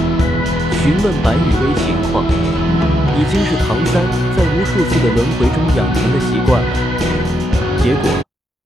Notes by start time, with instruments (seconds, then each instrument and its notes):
Already playing: fingered electric bass E1, overdriven electric guitar E2 B2 E3 G#3 B3 E4, string machine B3 E4 G#4 B4, tonewheel organ E4
0.19 fingered electric bass E1, grand piano E4 G#4 B4, tonewheel organ B4, kick, closed hi-hat
0.44 fingered electric bass E1, overdriven electric guitar E3 G#3 B3 E4, closed hi-hat
0.59 closed hi-hat
0.70 fingered electric bass E1, overdriven electric guitar E3 G#3 B3 E4, grand piano E4 G#4 B4, snare, closed hi-hat
0.98 fingered electric bass E1, closed hi-hat
1.11 closed hi-hat
1.23 fingered electric bass E1, overdriven electric guitar E2 B2 E3 G#3 B3, grand piano E4 G#4 B4, kick, closed hi-hat
1.27 overdriven electric guitar E4, tonewheel organ E4
1.44 tonewheel organ E4
1.51 fingered electric bass E1, tonewheel organ F#4, kick, closed hi-hat
1.76 fingered electric bass E1, grand piano E4 G#4 C#5, tonewheel organ E4, snare, closed hi-hat
2.02 fingered electric bass E1, overdriven electric guitar E2 B2 E3, closed hi-hat
2.29 fingered electric bass E1, grand piano E4 G#4 C#5, kick, snare
2.43 snare
2.55 fingered electric bass E1, overdriven electric guitar E3 G#3 B3 E4
2.69 high tom
2.80 fingered electric bass C#2, overdriven electric guitar E3 G#3 B3 E4, grand piano E4 G#4 B4, mid tom
3.06 fingered electric bass B1, overdriven electric guitar B2 F#3 B3 D#4, string machine B3 D#4 F#4 D#5, grand piano D#4 F#4 B4, floor tom
3.10 overdriven electric guitar B3
3.21 floor tom
3.34 fingered electric bass B1, tonewheel organ D#4, crash
3.59 tonewheel organ F#4, kick, closed hi-hat, tambourine
3.85 fingered electric bass B1, overdriven electric guitar B2 F#3 B3, grand piano D#4 F#4 B4, snare, closed hi-hat, tambourine
4.11 fingered electric bass B1, tonewheel organ F#4, closed hi-hat, tambourine
4.37 fingered electric bass B1, overdriven electric guitar B2 F#3 B3, grand piano D#4 F#4 B4, tonewheel organ B4, kick, closed hi-hat, tambourine
4.42 overdriven electric guitar D#4
4.64 fingered electric bass B1, overdriven electric guitar B2 F#3 B3 D#4, closed hi-hat
4.78 closed hi-hat
4.90 fingered electric bass B1, grand piano D#4 F#4 B4, snare, closed hi-hat, tambourine
5.16 fingered electric bass B1, overdriven electric guitar B2 F#3 B3, closed hi-hat, tambourine
5.20 overdriven electric guitar D#4
5.31 closed hi-hat
5.42 fingered electric bass B1, grand piano D#4 F#4 A#4, tonewheel organ D#4, kick, closed hi-hat
5.68 fingered electric bass B1, tonewheel organ F#4, kick, closed hi-hat, tambourine
5.94 fingered electric bass B1, overdriven electric guitar B2 F#3 B3, grand piano D#4 F#4 B4, snare, closed hi-hat, tambourine
6.20 fingered electric bass B1, tonewheel organ F#4, closed hi-hat, tambourine
6.46 fingered electric bass B1, overdriven electric guitar B2 F#3 B3 D#4, grand piano D#4 F#4 B4, tonewheel organ B4, kick, closed hi-hat, tambourine
6.73 fingered electric bass B1, overdriven electric guitar B2 F#3 B3 D#4, closed hi-hat
6.98 fingered electric bass E1, grand piano D#4 F#4 B4, snare, closed hi-hat, tambourine
7.25 closed hi-hat, tambourine
7.40 closed hi-hat
7.50 fingered electric bass F#1, overdriven electric guitar F#2 C#3 F#3 B3 C#4, string machine C4 D4 G4, grand piano C#4 F#4 B4, kick, closed hi-hat
7.55 overdriven electric guitar F#3, tonewheel organ F#4
7.71 string machine B3 C#4 F#4 B4
7.78 tonewheel organ G#4, kick, closed hi-hat, tambourine
8.04 fingered electric bass F#1, grand piano C#4 F#4 B4, snare, closed hi-hat, tambourine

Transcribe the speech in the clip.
询问白雨薇情况。已经是唐三在无数次的轮回中养成的习惯了。结果，